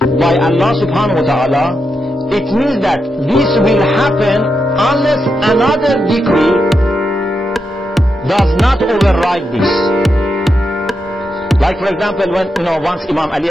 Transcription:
<<
  \new Staff \with { instrumentName = "Nylon-string guitar" } { \time 4/4 \key c \dorian \tempo 4 = 72 r1 | r2 r16 <g' c''>16 <f' bes'>16 <ees' a'>16 <d' g'>16 <bes ees'>8 r16 | r2 <f' bes'>8 <e' a'>16 <c' f'>4~ <c' f'>16~ | <c' f'>16 r2. r8. | }
  \new Staff \with { instrumentName = "Grand piano" } { \time 4/4 \key c \dorian <c c' d' ees' bes'>1 | <c c' d' ees' bes'>2.~ <c c' d' ees' bes'>8 <g d' f' a' bes'>8~ | <g d' f' a' bes'>2.~ <g d' f' a' bes'>8 <g d' f' a' bes'>8~ | <g d' f' a' bes'>2.~ <g d' f' a' bes'>8 r8 | }
  \new DrumStaff \with { instrumentName = "Drums" } \drummode { \time 4/4 r4 r4 r4 r4 | r4 r4 r4 r4 | bd4 ss8 bd8 bd16 bd8 bd16 ss4 | bd8 bd8 ss8. bd16 r4 ss4 | }
>>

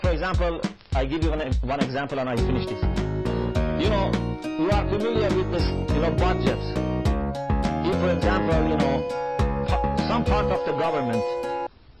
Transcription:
<<
  \new Staff \with { instrumentName = "Steel-string acoustic guitar" } { \time 4/4 \key fis \major \tempo 4 = 103 r1 | fis8 dis'8 fis'8 ais'8 dis'8 fis'8 ais'8 dis'8 | fis8 dis'8 fis'8 ais'8 dis'8 fis'8 ais'8 dis'8 | cis8 cis'8 eis'8 b'8 cis'8 eis'8 b'8 cis'8 |
cis8 cis'8 eis'8 b'8 cis'8 eis'8 b'8 cis'8 | }
  \new Staff \with { instrumentName = "Picked electric bass" } { \clef bass \time 4/4 \key fis \major r1 | fis,,8 r16 fis,,16 gis,,8 ais,,8 dis,8 ais,,4 r8 | fis,,8 r16 fis,,16 gis,,8 fis,,8 ais,,8 ais,,8 gis,,8 b,,8 | cis,8 r16 cis,16 dis,8 eis,8 gis,8 dis,4 r8 |
cis,8 r16 cis,16 dis,8 cis,8 r2 | }
  \new DrumStaff \with { instrumentName = "Drums" } \drummode { \time 4/4 <hh bd>8 <hh bd>8 <hh sn>8 <hh bd>8 <hh bd>16 sn16 <hh bd>8 <hh sn>8 hh8 | <hh bd>8 hh16 bd16 <hh sn>8 hh8 <hh bd>8 <hh bd>8 <hh sn>8 hh8 | <hh bd>8 hh8 <hh sn>8 <hh bd>8 <hh bd>8 <hh bd>8 <hh sn>8 hh8 | <hh bd>8 hh16 bd16 <hh sn>8 hh8 <hh bd>8 <hh bd>8 <hh sn>8 hh8 |
<hh bd>8 <hh bd>8 <hh sn>8 <hh bd>8 r4 r4 | }
>>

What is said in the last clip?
for example, I give you one, one example and I finish this you know, you are familiar with this, you know, budget. If, for example, you know, some part of the government